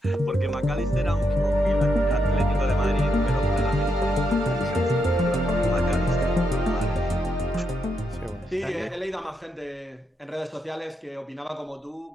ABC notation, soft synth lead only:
X:1
M:4/4
L:1/8
Q:1/4=102
K:Gm
V:1 name="Soft synth lead"
B c d2 d3 e | f e d4 z2 | B c d2 e4- | e6 z2 |]